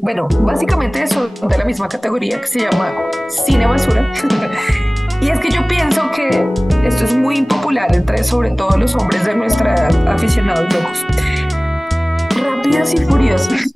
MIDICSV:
0, 0, Header, 1, 5, 480
1, 0, Start_track
1, 0, Key_signature, 3, "minor"
1, 0, Tempo, 800000
1, 179, Time_signature, 4, 2, 24, 8
1, 8137, End_track
2, 0, Start_track
2, 0, Title_t, "Tenor saxophone"
2, 0, Program_c, 0, 66
2, 1402, Note_on_c, 0, 61, 76
2, 1467, Note_off_c, 0, 61, 0
2, 1555, Note_on_c, 0, 64, 94
2, 1847, Note_off_c, 0, 64, 0
2, 1877, Note_on_c, 0, 64, 90
2, 1973, Note_off_c, 0, 64, 0
2, 2121, Note_on_c, 0, 66, 112
2, 2517, Note_on_c, 0, 69, 95
2, 2526, Note_off_c, 0, 66, 0
2, 2829, Note_off_c, 0, 69, 0
2, 2832, Note_on_c, 0, 68, 100
2, 3022, Note_off_c, 0, 68, 0
2, 3044, Note_on_c, 0, 65, 68
2, 3073, Note_on_c, 0, 66, 95
2, 3082, Note_off_c, 0, 65, 0
2, 3549, Note_on_c, 0, 64, 103
2, 3558, Note_off_c, 0, 66, 0
2, 3885, Note_off_c, 0, 64, 0
2, 4026, Note_on_c, 0, 63, 96
2, 4479, Note_off_c, 0, 63, 0
2, 5246, Note_on_c, 0, 61, 79
2, 5401, Note_on_c, 0, 64, 97
2, 5410, Note_off_c, 0, 61, 0
2, 5712, Note_off_c, 0, 64, 0
2, 5724, Note_on_c, 0, 64, 83
2, 5936, Note_off_c, 0, 64, 0
2, 5961, Note_on_c, 0, 66, 114
2, 6914, Note_on_c, 0, 64, 94
2, 6923, Note_off_c, 0, 66, 0
2, 7396, Note_on_c, 0, 68, 110
2, 7405, Note_off_c, 0, 64, 0
2, 7729, Note_off_c, 0, 68, 0
2, 7845, Note_on_c, 0, 65, 61
2, 7872, Note_on_c, 0, 66, 110
2, 7881, Note_off_c, 0, 65, 0
2, 8137, Note_off_c, 0, 66, 0
2, 8137, End_track
3, 0, Start_track
3, 0, Title_t, "Upright piano"
3, 0, Program_c, 1, 0
3, 179, Note_on_c, 1, 54, 64
3, 185, Note_on_c, 1, 64, 57
3, 192, Note_on_c, 1, 68, 59
3, 197, Note_on_c, 1, 69, 58
3, 205, Note_on_c, 1, 71, 74
3, 294, Control_c, 1, 64, 127
3, 1071, Note_off_c, 1, 54, 0
3, 1073, Note_off_c, 1, 64, 0
3, 1077, Note_off_c, 1, 68, 0
3, 1080, Note_off_c, 1, 69, 0
3, 1083, Note_off_c, 1, 71, 0
3, 1629, Note_on_c, 1, 73, 57
3, 1630, Note_on_c, 1, 68, 55
3, 1773, Note_off_c, 1, 68, 0
3, 1773, Note_off_c, 1, 73, 0
3, 1788, Note_on_c, 1, 76, 65
3, 1790, Note_on_c, 1, 71, 55
3, 2010, Note_off_c, 1, 76, 0
3, 2011, Note_off_c, 1, 71, 0
3, 2028, Note_on_c, 1, 78, 54
3, 2031, Note_on_c, 1, 73, 50
3, 2097, Note_on_c, 1, 54, 61
3, 2103, Note_on_c, 1, 61, 57
3, 2105, Control_c, 1, 64, 0
3, 2107, Note_on_c, 1, 64, 54
3, 2113, Note_on_c, 1, 80, 54
3, 2119, Note_on_c, 1, 69, 54
3, 2122, Note_on_c, 1, 71, 66
3, 2215, Control_c, 1, 64, 127
3, 2250, Note_off_c, 1, 78, 0
3, 2252, Note_off_c, 1, 73, 0
3, 2989, Note_off_c, 1, 54, 0
3, 2992, Note_off_c, 1, 61, 0
3, 2995, Note_off_c, 1, 64, 0
3, 2997, Note_off_c, 1, 80, 0
3, 3000, Note_off_c, 1, 69, 0
3, 3002, Note_off_c, 1, 71, 0
3, 3777, Note_on_c, 1, 54, 74
3, 3781, Note_on_c, 1, 61, 57
3, 3787, Note_on_c, 1, 64, 66
3, 3790, Note_on_c, 1, 68, 62
3, 3797, Note_on_c, 1, 69, 62
3, 3799, Note_on_c, 1, 71, 73
3, 4001, Note_off_c, 1, 54, 0
3, 4003, Note_off_c, 1, 61, 0
3, 4006, Note_off_c, 1, 64, 0
3, 4007, Note_off_c, 1, 68, 0
3, 4011, Note_off_c, 1, 69, 0
3, 4012, Note_off_c, 1, 71, 0
3, 4015, Note_on_c, 1, 47, 63
3, 4022, Note_on_c, 1, 57, 52
3, 4027, Control_c, 1, 64, 0
3, 4027, Note_on_c, 1, 61, 62
3, 4033, Note_on_c, 1, 63, 60
3, 4040, Note_on_c, 1, 68, 58
3, 4146, Control_c, 1, 64, 127
3, 4908, Note_off_c, 1, 47, 0
3, 4912, Note_off_c, 1, 57, 0
3, 4914, Note_off_c, 1, 61, 0
3, 4917, Note_off_c, 1, 63, 0
3, 4921, Note_off_c, 1, 68, 0
3, 5691, Note_on_c, 1, 47, 72
3, 5697, Note_on_c, 1, 57, 67
3, 5703, Note_on_c, 1, 61, 66
3, 5710, Note_on_c, 1, 75, 61
3, 5715, Note_on_c, 1, 69, 74
3, 5918, Note_off_c, 1, 47, 0
3, 5921, Note_off_c, 1, 57, 0
3, 5924, Note_off_c, 1, 61, 0
3, 5927, Note_off_c, 1, 75, 0
3, 5930, Note_off_c, 1, 69, 0
3, 5935, Note_on_c, 1, 52, 62
3, 5939, Note_on_c, 1, 59, 59
3, 5944, Note_on_c, 1, 61, 60
3, 5946, Control_c, 1, 64, 0
3, 5949, Note_on_c, 1, 62, 55
3, 5952, Note_on_c, 1, 66, 54
3, 5958, Note_on_c, 1, 68, 63
3, 6058, Control_c, 1, 64, 127
3, 6828, Note_off_c, 1, 52, 0
3, 6830, Note_off_c, 1, 59, 0
3, 6833, Note_off_c, 1, 61, 0
3, 6835, Note_off_c, 1, 62, 0
3, 6837, Note_off_c, 1, 66, 0
3, 6840, Note_off_c, 1, 68, 0
3, 7616, Note_on_c, 1, 52, 68
3, 7620, Note_on_c, 1, 59, 58
3, 7625, Note_on_c, 1, 61, 58
3, 7629, Note_on_c, 1, 62, 66
3, 7635, Note_on_c, 1, 66, 60
3, 7639, Note_on_c, 1, 71, 73
3, 7840, Note_off_c, 1, 52, 0
3, 7842, Note_off_c, 1, 59, 0
3, 7845, Note_off_c, 1, 61, 0
3, 7847, Note_off_c, 1, 62, 0
3, 7850, Note_off_c, 1, 66, 0
3, 7852, Note_off_c, 1, 71, 0
3, 7857, Note_on_c, 1, 54, 63
3, 7860, Note_on_c, 1, 61, 62
3, 7867, Control_c, 1, 64, 0
3, 7868, Note_on_c, 1, 64, 56
3, 7872, Note_on_c, 1, 68, 56
3, 7879, Note_on_c, 1, 69, 73
3, 7961, Control_c, 1, 64, 127
3, 8137, Note_off_c, 1, 54, 0
3, 8137, Note_off_c, 1, 61, 0
3, 8137, Note_off_c, 1, 64, 0
3, 8137, Note_off_c, 1, 68, 0
3, 8137, Note_off_c, 1, 69, 0
3, 8137, End_track
4, 0, Start_track
4, 0, Title_t, "Fingered electric bass"
4, 0, Program_c, 2, 33
4, 2103, Note_on_c, 2, 30, 97
4, 2299, Note_off_c, 2, 30, 0
4, 2820, Note_on_c, 2, 32, 86
4, 3215, Note_off_c, 2, 32, 0
4, 3302, Note_on_c, 2, 33, 78
4, 3499, Note_off_c, 2, 33, 0
4, 3943, Note_on_c, 2, 30, 92
4, 4009, Note_off_c, 2, 30, 0
4, 4024, Note_on_c, 2, 35, 112
4, 4220, Note_off_c, 2, 35, 0
4, 4741, Note_on_c, 2, 35, 83
4, 5136, Note_off_c, 2, 35, 0
4, 5224, Note_on_c, 2, 33, 92
4, 5420, Note_off_c, 2, 33, 0
4, 5706, Note_on_c, 2, 35, 86
4, 5901, Note_off_c, 2, 35, 0
4, 5945, Note_on_c, 2, 40, 104
4, 6141, Note_off_c, 2, 40, 0
4, 6660, Note_on_c, 2, 38, 76
4, 7055, Note_off_c, 2, 38, 0
4, 7146, Note_on_c, 2, 40, 83
4, 7341, Note_off_c, 2, 40, 0
4, 7786, Note_on_c, 2, 37, 84
4, 7851, Note_off_c, 2, 37, 0
4, 7864, Note_on_c, 2, 42, 87
4, 8060, Note_off_c, 2, 42, 0
4, 8137, End_track
5, 0, Start_track
5, 0, Title_t, "Drums"
5, 181, Note_on_c, 9, 36, 97
5, 188, Note_on_c, 9, 42, 74
5, 241, Note_off_c, 9, 36, 0
5, 248, Note_off_c, 9, 42, 0
5, 415, Note_on_c, 9, 36, 81
5, 422, Note_on_c, 9, 42, 66
5, 475, Note_off_c, 9, 36, 0
5, 482, Note_off_c, 9, 42, 0
5, 576, Note_on_c, 9, 42, 39
5, 636, Note_off_c, 9, 42, 0
5, 666, Note_on_c, 9, 38, 99
5, 668, Note_on_c, 9, 42, 75
5, 726, Note_off_c, 9, 38, 0
5, 728, Note_off_c, 9, 42, 0
5, 816, Note_on_c, 9, 42, 33
5, 876, Note_off_c, 9, 42, 0
5, 897, Note_on_c, 9, 36, 66
5, 917, Note_on_c, 9, 42, 61
5, 957, Note_off_c, 9, 36, 0
5, 977, Note_off_c, 9, 42, 0
5, 1062, Note_on_c, 9, 42, 39
5, 1122, Note_off_c, 9, 42, 0
5, 1144, Note_on_c, 9, 42, 66
5, 1204, Note_off_c, 9, 42, 0
5, 1385, Note_on_c, 9, 42, 62
5, 1445, Note_off_c, 9, 42, 0
5, 1555, Note_on_c, 9, 42, 41
5, 1615, Note_off_c, 9, 42, 0
5, 1631, Note_on_c, 9, 38, 91
5, 1632, Note_on_c, 9, 42, 64
5, 1691, Note_off_c, 9, 38, 0
5, 1692, Note_off_c, 9, 42, 0
5, 1876, Note_on_c, 9, 42, 65
5, 1936, Note_off_c, 9, 42, 0
5, 2022, Note_on_c, 9, 42, 51
5, 2082, Note_off_c, 9, 42, 0
5, 2100, Note_on_c, 9, 36, 112
5, 2108, Note_on_c, 9, 42, 87
5, 2160, Note_off_c, 9, 36, 0
5, 2168, Note_off_c, 9, 42, 0
5, 2267, Note_on_c, 9, 42, 37
5, 2327, Note_off_c, 9, 42, 0
5, 2334, Note_on_c, 9, 36, 91
5, 2343, Note_on_c, 9, 42, 65
5, 2394, Note_off_c, 9, 36, 0
5, 2403, Note_off_c, 9, 42, 0
5, 2494, Note_on_c, 9, 42, 44
5, 2554, Note_off_c, 9, 42, 0
5, 2582, Note_on_c, 9, 38, 112
5, 2583, Note_on_c, 9, 42, 72
5, 2642, Note_off_c, 9, 38, 0
5, 2643, Note_off_c, 9, 42, 0
5, 2815, Note_on_c, 9, 36, 65
5, 2835, Note_on_c, 9, 42, 53
5, 2875, Note_off_c, 9, 36, 0
5, 2895, Note_off_c, 9, 42, 0
5, 2979, Note_on_c, 9, 42, 40
5, 3039, Note_off_c, 9, 42, 0
5, 3062, Note_on_c, 9, 42, 66
5, 3122, Note_off_c, 9, 42, 0
5, 3303, Note_on_c, 9, 42, 61
5, 3363, Note_off_c, 9, 42, 0
5, 3472, Note_on_c, 9, 42, 46
5, 3532, Note_off_c, 9, 42, 0
5, 3548, Note_on_c, 9, 38, 105
5, 3549, Note_on_c, 9, 42, 69
5, 3608, Note_off_c, 9, 38, 0
5, 3609, Note_off_c, 9, 42, 0
5, 3794, Note_on_c, 9, 42, 67
5, 3854, Note_off_c, 9, 42, 0
5, 3936, Note_on_c, 9, 42, 51
5, 3996, Note_off_c, 9, 42, 0
5, 4020, Note_on_c, 9, 36, 118
5, 4027, Note_on_c, 9, 42, 80
5, 4080, Note_off_c, 9, 36, 0
5, 4087, Note_off_c, 9, 42, 0
5, 4187, Note_on_c, 9, 42, 37
5, 4247, Note_off_c, 9, 42, 0
5, 4261, Note_on_c, 9, 42, 67
5, 4321, Note_off_c, 9, 42, 0
5, 4413, Note_on_c, 9, 42, 47
5, 4473, Note_off_c, 9, 42, 0
5, 4504, Note_on_c, 9, 38, 101
5, 4506, Note_on_c, 9, 42, 72
5, 4564, Note_off_c, 9, 38, 0
5, 4566, Note_off_c, 9, 42, 0
5, 4737, Note_on_c, 9, 36, 72
5, 4759, Note_on_c, 9, 42, 61
5, 4797, Note_off_c, 9, 36, 0
5, 4819, Note_off_c, 9, 42, 0
5, 4903, Note_on_c, 9, 42, 39
5, 4963, Note_off_c, 9, 42, 0
5, 4985, Note_on_c, 9, 42, 61
5, 5045, Note_off_c, 9, 42, 0
5, 5219, Note_on_c, 9, 36, 95
5, 5228, Note_on_c, 9, 42, 64
5, 5279, Note_off_c, 9, 36, 0
5, 5288, Note_off_c, 9, 42, 0
5, 5396, Note_on_c, 9, 42, 41
5, 5456, Note_off_c, 9, 42, 0
5, 5470, Note_on_c, 9, 38, 99
5, 5472, Note_on_c, 9, 42, 82
5, 5530, Note_off_c, 9, 38, 0
5, 5532, Note_off_c, 9, 42, 0
5, 5719, Note_on_c, 9, 42, 69
5, 5779, Note_off_c, 9, 42, 0
5, 5861, Note_on_c, 9, 42, 47
5, 5921, Note_off_c, 9, 42, 0
5, 5941, Note_on_c, 9, 36, 115
5, 5952, Note_on_c, 9, 42, 83
5, 6001, Note_off_c, 9, 36, 0
5, 6012, Note_off_c, 9, 42, 0
5, 6109, Note_on_c, 9, 42, 37
5, 6169, Note_off_c, 9, 42, 0
5, 6174, Note_on_c, 9, 36, 87
5, 6181, Note_on_c, 9, 42, 64
5, 6234, Note_off_c, 9, 36, 0
5, 6241, Note_off_c, 9, 42, 0
5, 6335, Note_on_c, 9, 42, 45
5, 6395, Note_off_c, 9, 42, 0
5, 6421, Note_on_c, 9, 54, 65
5, 6425, Note_on_c, 9, 38, 105
5, 6426, Note_on_c, 9, 42, 76
5, 6481, Note_off_c, 9, 54, 0
5, 6485, Note_off_c, 9, 38, 0
5, 6486, Note_off_c, 9, 42, 0
5, 6655, Note_on_c, 9, 36, 67
5, 6675, Note_on_c, 9, 42, 60
5, 6715, Note_off_c, 9, 36, 0
5, 6735, Note_off_c, 9, 42, 0
5, 6818, Note_on_c, 9, 42, 40
5, 6878, Note_off_c, 9, 42, 0
5, 6901, Note_on_c, 9, 42, 70
5, 6961, Note_off_c, 9, 42, 0
5, 7144, Note_on_c, 9, 42, 61
5, 7204, Note_off_c, 9, 42, 0
5, 7313, Note_on_c, 9, 42, 38
5, 7373, Note_off_c, 9, 42, 0
5, 7384, Note_on_c, 9, 38, 97
5, 7385, Note_on_c, 9, 42, 73
5, 7388, Note_on_c, 9, 54, 66
5, 7444, Note_off_c, 9, 38, 0
5, 7445, Note_off_c, 9, 42, 0
5, 7448, Note_off_c, 9, 54, 0
5, 7635, Note_on_c, 9, 42, 65
5, 7695, Note_off_c, 9, 42, 0
5, 7778, Note_on_c, 9, 42, 54
5, 7838, Note_off_c, 9, 42, 0
5, 7860, Note_on_c, 9, 36, 122
5, 7867, Note_on_c, 9, 42, 82
5, 7920, Note_off_c, 9, 36, 0
5, 7927, Note_off_c, 9, 42, 0
5, 8025, Note_on_c, 9, 42, 36
5, 8085, Note_off_c, 9, 42, 0
5, 8098, Note_on_c, 9, 42, 66
5, 8137, Note_off_c, 9, 42, 0
5, 8137, End_track
0, 0, End_of_file